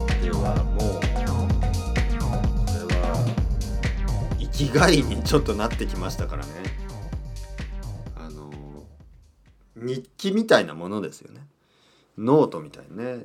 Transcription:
Already playing: ambient pad G#3 A#4, string section A#4 F5 C#6
0.00 sub bass A#1
0.09 acid bass A#2, kick, clap, tambourine, cowbell
0.22 sub bass G#1, acid bass A#3, closed hi-hat
0.33 sub bass A#1, acid bass A#2, mid tom, open hi-hat, tambourine
0.45 sub bass F1, acid bass A#3, closed hi-hat, mid tom, tambourine, cowbell
0.50 string section D#6
0.56 acid bass A#2, kick, tambourine
0.79 sub bass A#1, mid tom, open hi-hat, tambourine, cowbell
0.92 closed hi-hat, tambourine
1.02 acid bass A#2, kick, clap, tambourine
1.16 acid bass A#3, closed hi-hat, tambourine, cowbell
1.27 sub bass F2, acid bass A#2, open hi-hat, tambourine
1.39 acid bass A#3, closed hi-hat, tambourine
1.49 acid bass A#2, kick, tambourine
1.62 clap, closed hi-hat, mid tom, tambourine, cowbell
1.74 open hi-hat, tambourine
1.86 sub bass A#1, closed hi-hat, tambourine
1.97 acid bass A#2, kick, clap, tambourine, cowbell
2.10 sub bass G#1, acid bass A#3, closed hi-hat, tambourine
2.20 sub bass A#1, acid bass A#2, mid tom, open hi-hat, tambourine
2.33 sub bass F1, acid bass A#3, closed hi-hat, mid tom, tambourine, cowbell
2.44 acid bass A#2, kick, tambourine
2.56 mid tom, tambourine
2.67 sub bass F2, open hi-hat, tambourine, cowbell
2.80 closed hi-hat, tambourine
2.91 sub bass A#1, acid bass A#2, kick, snare, clap, tambourine
3.03 acid bass A#3, snare, closed hi-hat, tambourine, cowbell
3.14 acid bass A#2, sub bass A#2, open hi-hat, mid tom, tambourine
3.26 acid bass A#3, snare, closed hi-hat, tambourine
3.38 acid bass G2, string section G4, kick, tambourine, impact
3.50 string section D5, mid tom, tambourine
3.56 string section G5
3.61 open hi-hat, tambourine
3.66 string section A#5
3.73 sub bass G1, tambourine
3.84 acid bass G2, kick, clap, tambourine
3.97 sub bass F1, acid bass G3
4.08 sub bass G1, acid bass G2, mid tom, open hi-hat, tambourine
4.19 sub bass D1, acid bass G3, mid tom, tambourine
4.31 acid bass G2, kick, tambourine
4.54 sub bass G1, mid tom, open hi-hat, tambourine
4.68 tambourine
4.78 acid bass G2, kick, clap, tambourine
4.91 acid bass G3, tambourine
5.02 sub bass D2, acid bass G2, open hi-hat, tambourine
5.14 acid bass G3, tambourine
5.25 acid bass G2, kick, tambourine
5.38 clap, mid tom, tambourine
5.48 open hi-hat, tambourine
5.61 sub bass G1, tambourine
5.72 acid bass G2, kick, clap, tambourine
5.85 sub bass F1, acid bass G3
5.95 sub bass G1, acid bass G2, open hi-hat, tambourine
6.08 sub bass D1, acid bass G3, mid tom, tambourine
6.19 acid bass G2, kick, tambourine
6.32 mid tom
6.42 open hi-hat, tambourine
6.55 tambourine
6.65 acid bass G2, kick, clap, tambourine
6.78 acid bass G3, tambourine
6.89 acid bass G2, open hi-hat, tambourine
7.02 sub bass G1, acid bass G3, tambourine
7.12 acid bass G2, kick, tambourine
7.25 mid tom, tambourine
7.36 open hi-hat, tambourine
7.49 sub bass G1, tambourine
7.59 acid bass G2, kick, clap, tambourine
7.72 sub bass F1, acid bass G3
7.83 sub bass G1, acid bass G2, mid tom, open hi-hat, tambourine
7.95 sub bass D1, acid bass G3, mid tom, tambourine
8.06 acid bass G2, kick, tambourine
8.30 sub bass G1, mid tom, open hi-hat, tambourine
8.42 tambourine
8.53 acid bass G2, kick, clap, tambourine
8.66 acid bass G3, tambourine
8.77 sub bass D2, acid bass G2, open hi-hat, tambourine
8.89 acid bass G3, tambourine
9.00 acid bass G2, kick, tambourine
9.12 clap, mid tom, tambourine
9.22 open hi-hat, tambourine
9.36 sub bass G1, tambourine
9.46 acid bass G2, kick, clap, tambourine
9.60 sub bass F1, acid bass G3
9.70 sub bass G1, acid bass G2, open hi-hat, tambourine
9.83 sub bass D1, acid bass G3, mid tom, tambourine
9.94 acid bass G2, kick, tambourine
10.06 mid tom
10.16 sub bass G2, open hi-hat, tambourine
10.30 tambourine
10.41 acid bass G2, kick, clap, tambourine
10.53 acid bass G3, tambourine
10.64 acid bass G2, open hi-hat, tambourine
10.77 acid bass G3, tambourine

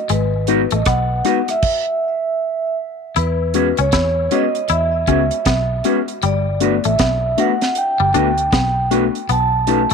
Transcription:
0.09 fingered electric bass G#1, clean electric guitar G#3, vibraphone B4, closed hi-hat
0.47 tine electric piano G#3 B3 D#4 F#4, clean electric guitar D#4 F#4 B4, closed hi-hat
0.71 fingered electric bass A1, clean electric guitar A3, vibraphone D#5, closed hi-hat
0.86 fingered electric bass B1, clean electric guitar B3, vibraphone F#5, kick, cross-stick, closed hi-hat
1.25 tine electric piano G#3 B3 D#4 F#4, clean electric guitar D#4 F#4 B4, cross-stick, closed hi-hat
1.48 vibraphone E5, cross-stick, closed hi-hat
1.62 kick, crash
3.16 fingered electric bass E2, clean electric guitar E4, vibraphone B4, closed hi-hat
3.54 tine electric piano G#3 B3 C#4 F#4, clean electric guitar C#4 G#4 B4, closed hi-hat
3.77 fingered electric bass C#2, clean electric guitar C#4, vibraphone C#5, closed hi-hat
3.92 fingered electric bass E2, clean electric guitar E4, kick, snare, closed hi-hat
4.31 tine electric piano G#3 B3 C#4 F#4, clean electric guitar C#4 G#4 B4, vibraphone D#5, closed hi-hat
4.55 closed hi-hat
4.68 fingered electric bass E2, clean electric guitar E4, vibraphone E5, closed hi-hat
5.07 fingered electric bass C#2, tine electric piano G#3 B3 C#4 F#4, clean electric guitar C#4 G#4 B4, kick, closed hi-hat
5.31 closed hi-hat
5.45 fingered electric bass B1, clean electric guitar B3, kick, snare, closed hi-hat
5.84 tine electric piano G#3 B3 C#4 F#4, clean electric guitar C#4 G#4 B4, closed hi-hat
6.08 tine electric piano C#4 F#4, closed hi-hat
6.22 fingered electric bass G1, clean electric guitar G3, vibraphone D5, closed hi-hat
6.60 tine electric piano A3 B3 D4 F#4, clean electric guitar D4 F#4 B4, closed hi-hat
6.84 fingered electric bass A1, clean electric guitar A3, vibraphone E5, closed hi-hat
6.99 fingered electric bass B1, clean electric guitar B3, kick, snare, closed hi-hat
7.37 tine electric piano A3 B3 D4 F#4, clean electric guitar D4 F#4 B4, vibraphone F#5, closed hi-hat
7.61 snare, closed hi-hat
7.75 vibraphone G5, closed hi-hat
8.00 fingered electric bass G1, clean electric guitar G3
8.14 fingered electric bass D2, tine electric piano A3 B3 D4 F#4, clean electric guitar D4 F#4 B4, closed hi-hat
8.38 closed hi-hat
8.52 fingered electric bass B1, clean electric guitar B3, kick, snare, closed hi-hat
8.91 tine electric piano A3 B3 D4 F#4, clean electric guitar D4 F#4 B4, closed hi-hat
9.15 closed hi-hat
9.29 fingered electric bass B1, clean electric guitar B3, vibraphone A5, closed hi-hat
9.67 tine electric piano A3 C#4 D#4 F#4, clean electric guitar D#4 A4 B4, closed hi-hat
9.90 closed hi-hat

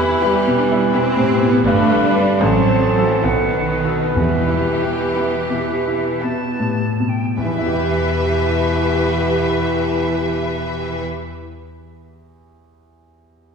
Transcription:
Already playing: grand piano E2 E4, bassoon E3, viola section E4, french horn section G4 B4, clarinet G4, cor anglais B4, flute B5
0.00 grand piano B4
0.22 cello section G3, grand piano G3, violin section G4 B4 E5, french horn section G4 B4, viola section G4
0.47 grand piano B2
0.59 viola section D4
0.72 grand piano E4
0.94 grand piano B2, cello section C4, viola section E4, violin section G4 B4 E5
1.17 grand piano A2
1.42 grand piano B2
1.48 cello section B3
1.64 double bass section G1, grand piano G2, bassoon D3, cello section A3, viola section D4, french horn section G4 B4, violin section G4 B4 D5, cor anglais B4, flute B5
1.90 grand piano G3
2.03 cello section G3
2.15 grand piano D4 B4
2.40 grand piano A1, double bass section A1, bassoon A2, cello section F#3, viola section C4, french horn section A4 C5, clarinet A4, cor anglais C5, violin section C5 F#5, flute A5
2.68 grand piano C4
2.96 grand piano F#4 A4
3.03 cello section E3
3.23 grand piano B1, double bass section B1, bassoon B2, cello section D#3, viola section B3, violin section A4 B4 F#5, french horn section A4 B4, cor anglais B4, flute F#5
3.54 grand piano B3
3.71 viola section D#4
3.85 grand piano F#4 A4
4.16 grand piano E2, timpani E2, double bass section E2, cello section E3, french horn section G4 B4, clarinet G4, viola section G4, flute E5
4.47 grand piano E4
4.82 grand piano G4
5.15 grand piano B3, violin section G4 B4 E5, flute E5
5.50 grand piano B2
5.87 grand piano E4
6.22 grand piano B2, violin section G4 B4 E5, flute A5
6.60 grand piano A2
7.00 grand piano B2
7.09 flute G5
7.37 grand piano E2, timpani E2, double bass section E2, bassoon B2, cello section E3, french horn section E4 G4, clarinet G4, viola section G4, violin section B4 E5, cor anglais B4, flute E5
7.45 grand piano E3
7.52 grand piano B3
7.58 grand piano E4
7.66 grand piano G4
7.73 grand piano E5

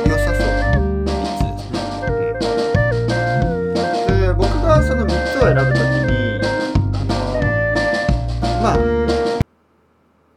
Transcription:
0.03 upright bass G1, cello D4, kick
0.09 clarinet D5
0.28 clarinet C5
0.39 hammered dulcimer A#3 D4 G4, snare
0.54 cello D4, snare
0.62 clarinet D5
0.70 upright bass D2, cello G3, kick
0.78 clarinet G4
1.06 hammered dulcimer A#3 D4 G4, snare
1.24 snare
1.41 upright bass G1, kick
1.57 snare
1.73 hammered dulcimer A#3 D4 G4, snare
1.90 snare
2.02 clarinet C5
2.07 upright bass A1, clarinet A#4, kick
2.35 clarinet C5
2.40 hammered dulcimer A#3 D4 G4, clarinet A#4, snare
2.57 snare
2.75 upright bass A#1, clarinet D5, kick
2.91 clarinet A#4, snare
3.08 hammered dulcimer A#3 D4 F4, clarinet C5, snare
3.25 snare
3.42 upright bass F2, clarinet A#4, kick
3.75 hammered dulcimer A#3 D4 F4, clarinet A#4, snare
3.84 clarinet C5
3.92 clarinet A#4, snare
4.09 upright bass G1, kick
4.42 hammered dulcimer A#3 D4 G4, snare
4.75 upright bass D2, clarinet C5, kick
5.04 clarinet D5
5.08 hammered dulcimer A#3 D4 G4, clarinet C5, snare
5.24 snare
5.41 upright bass C2, clarinet D#5, kick
5.55 clarinet C5, snare
5.71 clarinet D5, snare
5.76 hammered dulcimer C4 D#4 G4
5.91 snare
6.04 clarinet C5
6.08 upright bass G#1, kick
6.39 clarinet C5, snare
6.44 hammered dulcimer C4 D#4 A#4
6.59 snare
6.75 upright bass G1, kick
6.92 snare
7.09 hammered dulcimer A#3 D4 G4, snare
7.26 snare
7.34 clarinet D#5
7.38 upright bass A1, cello D4, clarinet D5, kick
7.74 hammered dulcimer A#3 D4 G4, cello D4, clarinet D5, snare
7.93 snare
8.09 upright bass A#1, kick, snare
8.27 snare
8.42 hammered dulcimer A#3 D4 F4, snare
8.59 snare
8.74 upright bass D2, cello A#3, clarinet A#4, kick
9.07 hammered dulcimer A#3 D4 G4, clarinet A#4, snare
9.25 snare

